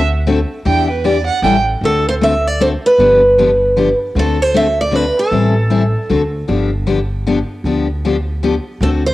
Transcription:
Already playing: upright bass D2
0.27 steel-string acoustic guitar D3 A3 C4 F#4 A4
0.65 upright bass E2, steel-string acoustic guitar E3 B3 D4 G4, violin G5
0.91 violin B4
1.04 steel-string acoustic guitar E3 B3 D4 G4, violin D5
1.27 violin F#5
1.42 upright bass A1, steel-string acoustic guitar E3 G3 C#4 E4 A4, violin G5
1.81 upright bass D2, steel-string acoustic guitar D3 A3 C4 F#4 A4
1.85 steel-string acoustic guitar A4
2.09 steel-string acoustic guitar C5
2.21 steel-string acoustic guitar D3 A3 C4 F#4 A4 E5
2.47 steel-string acoustic guitar D5
2.60 steel-string acoustic guitar D3 A3 C4 F#4 A4 C5
2.86 steel-string acoustic guitar B4
2.98 upright bass G1, steel-string acoustic guitar D3 F3 B3 D4 G4
3.38 steel-string acoustic guitar D3 F3 B3 D4 G4
3.77 steel-string acoustic guitar D3 F3 B3 D4 G4
4.15 upright bass D2, steel-string acoustic guitar D3 A3 C4 F#4 A4
4.19 steel-string acoustic guitar A4
4.42 steel-string acoustic guitar C5
4.54 steel-string acoustic guitar D3 A3 C4 F#4 A4 E5
4.81 steel-string acoustic guitar D5
4.91 steel-string acoustic guitar D3 A3 C4 F#4 A4
4.95 steel-string acoustic guitar B4
5.19 steel-string acoustic guitar A4
5.31 upright bass A1, steel-string acoustic guitar E3 G3 C4 E4 A4
5.70 steel-string acoustic guitar E3 G3 C4 E4 A4
6.09 upright bass D2, steel-string acoustic guitar D3 A3 C4 F#4 A4
6.48 upright bass G1, steel-string acoustic guitar D3 F3 B3 D4 G4
6.87 steel-string acoustic guitar D3 F3 B3 D4 G4
7.27 steel-string acoustic guitar D3 F3 B3 D4 G4
7.64 upright bass D2, steel-string acoustic guitar D3 F3 B3 D4 G4
8.05 steel-string acoustic guitar D3 F3 B3 D4 G4
8.43 steel-string acoustic guitar D3 F3 B3 D4 G4
8.81 upright bass D2, steel-string acoustic guitar D3 A3 C4 F#4 A4
9.06 steel-string acoustic guitar C5

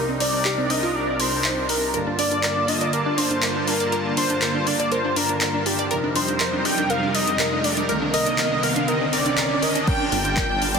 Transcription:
Already playing: supersaw synth C2 C3 D4 D#4 A#4
0.08 synth pluck C4
0.20 synth pluck C4, analog synth lead D5, open hi-hat
0.33 synth pluck C4
0.45 synth pluck G4, clap
0.58 synth pluck C4
0.70 synth pluck C4, analog synth lead D#5, open hi-hat
0.83 synth pluck F4
0.95 analog synth lead D5
1.20 analog synth lead C5, open hi-hat
1.44 clap
1.69 analog synth lead A#4, open hi-hat
1.94 supersaw synth G2 D3 A#3 F4 A5, synth pluck A#4, closed hi-hat, riser
2.07 synth pluck D4
2.19 synth pluck D4, analog synth lead D5, open hi-hat
2.32 synth pluck D4, closed hi-hat
2.43 synth pluck A#4, clap, closed hi-hat
2.56 synth pluck D4
2.68 synth pluck D4, analog synth lead D#5, open hi-hat
2.81 synth pluck D5, closed hi-hat
2.93 synth pluck A#4, analog synth lead D5, closed hi-hat
3.06 synth pluck D4
3.18 synth pluck D4, analog synth lead C5, open hi-hat
3.31 synth pluck D4, closed hi-hat
3.42 synth pluck A#4, clap, closed hi-hat
3.56 synth pluck D4
3.67 synth pluck D4, analog synth lead A#4, open hi-hat
3.80 synth pluck D5, closed hi-hat
3.92 synth pluck A#4, closed hi-hat
4.05 synth pluck D4
4.17 synth pluck D4, analog synth lead C5, open hi-hat
4.30 synth pluck D4, closed hi-hat
4.42 synth pluck A#4, clap, closed hi-hat
4.55 synth pluck D4
4.67 synth pluck D4, analog synth lead D5, open hi-hat
4.80 synth pluck D5, closed hi-hat
4.91 synth pluck A#4, analog synth lead C5, closed hi-hat
5.05 synth pluck D4
5.16 synth pluck D4, analog synth lead A#4, open hi-hat
5.29 synth pluck D4, closed hi-hat
5.41 synth pluck A#4, clap, closed hi-hat
5.54 synth pluck D4
5.66 synth pluck D4, analog synth lead G4, open hi-hat
5.79 synth pluck D5, closed hi-hat
5.91 supersaw synth F2 C3 G3 D#4 A#4, synth pluck A#4, closed hi-hat
6.04 synth pluck D4
6.16 synth pluck D4, analog synth lead C5, open hi-hat
6.28 synth pluck D4, closed hi-hat
6.40 synth pluck A#4, clap, closed hi-hat
6.53 synth pluck D4
6.65 synth pluck D4, analog synth lead G5, open hi-hat
6.78 synth pluck D4, closed hi-hat
6.90 synth pluck A#4, analog synth lead F5, closed hi-hat
7.03 synth pluck D4
7.15 synth pluck D4, analog synth lead D#5, open hi-hat
7.27 synth pluck D4, closed hi-hat
7.39 synth pluck A#4, clap, closed hi-hat
7.52 synth pluck D4
7.64 synth pluck D4, analog synth lead D5, open hi-hat
7.77 synth pluck D4, closed hi-hat
7.89 supersaw synth C2 C3 D3 D#3, synth pluck A#4, closed hi-hat
8.02 synth pluck D4
8.14 synth pluck A#4, analog synth lead D#5, open hi-hat
8.27 synth pluck D4, closed hi-hat
8.38 synth pluck A#4, clap, closed hi-hat
8.51 synth pluck D4
8.63 synth pluck A#4, analog synth lead F5, open hi-hat
8.76 synth pluck D4, closed hi-hat
8.88 synth pluck A#4, analog synth lead D#5, closed hi-hat
9.01 synth pluck D4
9.13 synth pluck A#4, analog synth lead D5, open hi-hat
9.26 synth pluck D4, closed hi-hat
9.37 synth pluck A#4, clap, closed hi-hat
9.51 synth pluck D4
9.63 synth pluck A#4, analog synth lead D#5, open hi-hat
9.75 synth pluck D4, closed hi-hat
9.87 supersaw synth D3 G3 F4 A#4, synth pluck A#4, analog synth lead G5, violin section G5, kick, closed hi-hat, crash
10.00 synth pluck D4
10.12 detuned saw bass G1, synth pluck D4, analog synth lead G5, violin section G5, open hi-hat
10.25 synth pluck D4, closed hi-hat
10.37 synth pluck A#4, kick, clap, closed hi-hat
10.50 detuned saw bass G1, synth pluck D4
10.62 synth pluck D4, open hi-hat
10.74 synth pluck D5, closed hi-hat

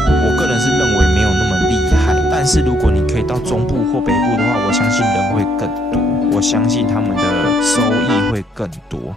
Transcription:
Already playing: harmonica E5
0.07 upright bass D2, steel-string acoustic guitar D3 A3 C4 F#4, harmonica F#5
0.39 steel-string acoustic guitar F#4
0.70 steel-string acoustic guitar F#4
0.99 upright bass D2, steel-string acoustic guitar D3
1.61 upright bass D2, steel-string acoustic guitar F#4
1.91 upright bass D2, steel-string acoustic guitar D3 E4
2.07 steel-string acoustic guitar F#4
2.23 steel-string acoustic guitar F#4
2.53 upright bass D2, steel-string acoustic guitar F#4
2.83 upright bass D2, steel-string acoustic guitar D3
3.14 steel-string acoustic guitar E3
3.45 steel-string acoustic guitar F#3
3.75 steel-string acoustic guitar G2 D4
4.06 steel-string acoustic guitar B3, harmonica A#5
4.25 harmonica G5
4.37 steel-string acoustic guitar D4, harmonica F5
4.55 harmonica D5
4.67 steel-string acoustic guitar G2 B3, harmonica F5
4.99 steel-string acoustic guitar F4, harmonica G5
5.30 steel-string acoustic guitar D4
5.60 steel-string acoustic guitar G2 D4
5.92 steel-string acoustic guitar B3
6.22 steel-string acoustic guitar D4
6.52 steel-string acoustic guitar G2 B3
6.83 steel-string acoustic guitar F4
7.14 steel-string acoustic guitar D4, harmonica D5
7.31 harmonica B4
7.43 steel-string acoustic guitar G2 D4, harmonica D5
7.61 harmonica B4
7.75 steel-string acoustic guitar B3, harmonica D5
7.91 harmonica B4
8.07 steel-string acoustic guitar D4, harmonica E4 G4 B4

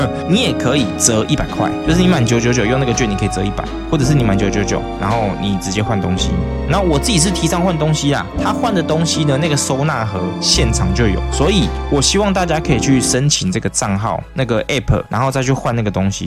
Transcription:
Already playing: upright bass E2, upright piano C#3 F#3 B3 C#4 D#5, string section G#4 D#5 F#5 D#6
0.47 upright piano D#4
0.77 brush sweep, snare, hi-hat pedal
1.48 upright piano F#3 G#3 C#4, snare
1.56 upright piano D#4
1.84 upright bass B1, brush sweep
1.90 upright piano E4
2.65 upright piano F#4
2.93 upright bass G#1, brush sweep, snare, hi-hat pedal
2.98 upright piano F#4
3.65 snare
3.71 upright piano E4
3.96 upright piano C3 F3, string section A#4 F5 G5 D6
4.01 upright bass G1, upright piano A#3 F4, brush sweep
4.06 upright piano D4
5.09 brush sweep, snare, hi-hat pedal
5.84 upright piano G4, muted upright bass stroke
6.15 upright bass C2, upright piano C#3 G3 A#3, string section C5 E5 A#5 C#6, brush sweep, snare
6.19 upright piano C#4
6.96 upright piano F4
7.26 brush sweep, snare, hi-hat pedal
7.30 upright piano E4
8.32 upright bass F2, upright piano D3 G3 C4, string section A5 D6, brush sweep
8.37 upright piano D4 E5
9.14 upright piano E4
9.43 brush sweep, snare, hi-hat pedal
10.15 upright piano F3 A3 D4
10.23 upright piano E4
10.53 upright bass C2, brush sweep
10.58 upright piano F4
11.32 upright piano G4
11.61 brush sweep, snare, hi-hat pedal
12.39 upright piano F4
12.64 upright piano D3 F3
12.69 upright bass D2, upright piano C4 G4, string section C5 E5 D6, brush sweep
12.75 upright piano E4

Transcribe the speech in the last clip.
你也可以折一百块，就是你满九九九用那个券，你可以折一百。或者是你满九九九，然后你直接换东西。然后我自己是提倡换东西啦，他换的东西呢，那个收纳盒现场就有，所以我希望大家可以去申请这个账号那个 app，然后再去换那个东西。